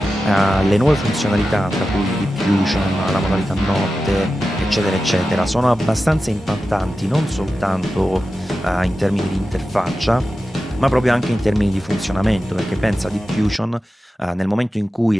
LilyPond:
<<
  \new Staff \with { instrumentName = "Distorted electric guitar" } { \clef bass \time 4/4 \key aes \dorian \tempo 4 = 176 des,4 ees,8 ges,8 des,8 des,8 ees,4 | des,8 des,8 ees,8 aes,8 bes,8 des,8 des,4 | des,4 ees,8 ges,8 des,8 des,8 ees,4 | des,8 des,8 ees,8 aes,8 ees,4 des,4 |
r1 | r1 | r1 | r1 |
r1 | r1 | }
  \new Staff \with { instrumentName = "Distorted electric guitar" } { \clef bass \time 4/4 \key aes \dorian des,4 ees,8 ges,8 des,8 des,8 ees,4 | des,8 des,8 ees,8 aes,8 bes,8 des,8 des,4 | des,4 ees,8 ges,8 des,8 des,8 ees,4 | des,8 des,8 ees,8 aes,8 ees,4 des,4 |
r1 | r1 | r1 | r1 |
r1 | r1 | }
  \new Staff \with { instrumentName = "Overdriven electric guitar" } { \clef bass \time 4/4 \key aes \dorian des,4 ees,8 ges,8 des,8 des,8 ees,4 | des,8 des,8 ees,8 aes,8 bes,8 des,8 des,4 | des,4 ees,8 ges,8 des,8 des,8 ees,4 | des,8 des,8 ees,8 aes,8 ees,4 des,4 |
r1 | r1 | r1 | r1 |
r1 | r1 | }
  \new Staff \with { instrumentName = "Picked electric bass" } { \clef bass \time 4/4 \key aes \dorian des,,4 ees,,8 ges,,8 des,,8 des,,8 ees,,4 | des,,8 des,,8 ees,,8 aes,,8 bes,,8 des,,8 des,,4 | des,,4 ees,,8 ges,,8 des,,8 des,,8 ees,,4 | des,,8 des,,8 ees,,8 aes,,8 ees,,4 des,,4 |
aes,,8 aes,,8 aes,,4 aes,,8 ees,8 aes,,8 aes,,8 | ces,8 ces,8 ces,8 ces,8 ces,8 aes,8 aes,,8 ges,,8 | ges,,8 ges,,8 ges,,4 ges,,8 des,8 ges,,8 des,,8 | des,,8 des,,8 des,,8 des,,8 des,,8 ces,8 des,,8 ges,,8 |
aes,,8 aes,,8 aes,,4 aes,,8 ees,8 aes,,8 aes,,8 | ces,8 ces,8 ces,8 ces,8 ces,8 aes,8 ces,8 ges,,8 | }
  \new DrumStaff \with { instrumentName = "Drums" } \drummode { \time 4/4 <cymc bd>4 <hho sn>8 bd8 hho8 bd8 <hho sn>4 | <hho bd>4 <hho sn>8 bd8 hho4 <hho sn>4 | <hho bd>4 <hho sn>8 bd8 hho8 bd8 <hho sn>4 | <hho bd>4 <hho sn>8 bd8 hho4 <hho sn>8 sn8 |
<hho bd>8 hho8 <hho sn>8 <hho bd>8 <hho bd>8 hho8 <hho sn>8 <hho bd>8 | <hho bd>8 hho8 <hho sn>8 <hho bd>8 <hho bd>8 hho8 <hho sn>8 <hho bd>8 | <hho bd>8 hho8 <hho sn>8 <hho bd>8 <hho bd>8 hho8 <hho sn>8 <hho bd>8 | <hho bd>8 hho8 <hho sn>8 <hho bd>8 <hho bd>8 hho8 <hho sn>8 <hho bd>8 |
<hho bd>8 hho8 <hho sn>8 <hho bd>8 <hho bd>8 hho8 <hho sn>8 <hho bd>8 | <hho bd>8 hho8 <hho sn>8 <hho bd>8 <hho bd>8 hho8 <hho sn>8 <hho bd>8 | }
>>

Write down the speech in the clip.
uh, le nuove funzionalità, tra cui diffusion, la modalità notte, eccetera, eccetera, sono abbastanza impattanti non soltanto uh, in termini di interfaccia, ma proprio anche in termini di funzionamento, perché pensa diffusion uh, nel momento in cui